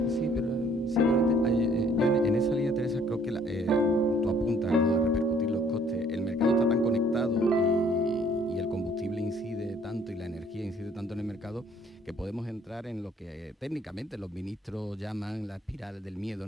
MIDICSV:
0, 0, Header, 1, 2, 480
1, 0, Start_track
1, 0, Key_signature, -1, "major"
1, 0, Tempo, 681044
1, 1407, Time_signature, 4, 2, 24, 8
1, 9493, End_track
2, 0, Start_track
2, 0, Title_t, "Tine electric piano"
2, 0, Program_c, 0, 4
2, 0, Control_c, 0, 64, 127
2, 0, Note_on_c, 0, 58, 92
2, 0, Note_on_c, 0, 60, 83
2, 0, Note_on_c, 0, 64, 80
2, 0, Note_on_c, 0, 67, 78
2, 0, Note_on_c, 0, 72, 105
2, 72, Note_off_c, 0, 67, 0
2, 76, Note_off_c, 0, 72, 0
2, 679, Note_off_c, 0, 58, 0
2, 679, Note_on_c, 0, 58, 85
2, 682, Note_off_c, 0, 60, 0
2, 682, Note_on_c, 0, 60, 78
2, 691, Note_on_c, 0, 63, 66
2, 698, Note_on_c, 0, 67, 75
2, 706, Note_on_c, 0, 72, 94
2, 735, Note_off_c, 0, 63, 0
2, 738, Note_off_c, 0, 64, 0
2, 738, Note_on_c, 0, 64, 79
2, 1117, Note_off_c, 0, 58, 0
2, 1118, Note_off_c, 0, 60, 0
2, 1126, Note_off_c, 0, 67, 0
2, 1130, Note_off_c, 0, 72, 0
2, 1146, Note_off_c, 0, 64, 0
2, 1395, Note_on_c, 0, 57, 78
2, 1405, Note_on_c, 0, 62, 74
2, 1413, Note_on_c, 0, 65, 74
2, 1416, Control_c, 0, 64, 0
2, 1421, Note_on_c, 0, 72, 92
2, 1538, Control_c, 0, 64, 127
2, 1979, Note_off_c, 0, 57, 0
2, 1983, Note_off_c, 0, 62, 0
2, 1987, Note_off_c, 0, 65, 0
2, 1991, Note_off_c, 0, 72, 0
2, 2592, Note_on_c, 0, 57, 76
2, 2600, Note_on_c, 0, 62, 72
2, 2609, Note_on_c, 0, 65, 68
2, 2619, Note_on_c, 0, 72, 88
2, 3032, Note_off_c, 0, 57, 0
2, 3036, Note_off_c, 0, 62, 0
2, 3041, Note_off_c, 0, 65, 0
2, 3046, Note_off_c, 0, 72, 0
2, 3315, Note_on_c, 0, 58, 80
2, 3324, Note_on_c, 0, 63, 73
2, 3333, Note_on_c, 0, 67, 75
2, 3334, Control_c, 0, 64, 0
2, 3342, Note_on_c, 0, 73, 91
2, 3453, Control_c, 0, 64, 127
2, 3898, Note_off_c, 0, 58, 0
2, 3902, Note_off_c, 0, 63, 0
2, 3907, Note_off_c, 0, 67, 0
2, 3912, Note_off_c, 0, 73, 0
2, 4514, Note_on_c, 0, 58, 75
2, 4522, Note_on_c, 0, 63, 68
2, 4532, Note_on_c, 0, 65, 55
2, 4541, Note_on_c, 0, 73, 83
2, 4574, Note_off_c, 0, 65, 0
2, 4579, Note_on_c, 0, 67, 68
2, 4953, Note_off_c, 0, 58, 0
2, 4957, Note_off_c, 0, 63, 0
2, 4967, Note_off_c, 0, 73, 0
2, 4986, Note_off_c, 0, 67, 0
2, 5190, Note_on_c, 0, 57, 72
2, 5227, Note_on_c, 0, 65, 72
2, 5254, Control_c, 0, 64, 0
2, 5261, Note_on_c, 0, 67, 70
2, 5298, Note_on_c, 0, 76, 89
2, 5375, Control_c, 0, 64, 127
2, 7855, Note_off_c, 0, 57, 0
2, 7891, Note_off_c, 0, 65, 0
2, 7926, Note_off_c, 0, 67, 0
2, 7963, Note_off_c, 0, 76, 0
2, 8937, Control_c, 0, 64, 0
2, 9493, End_track
0, 0, End_of_file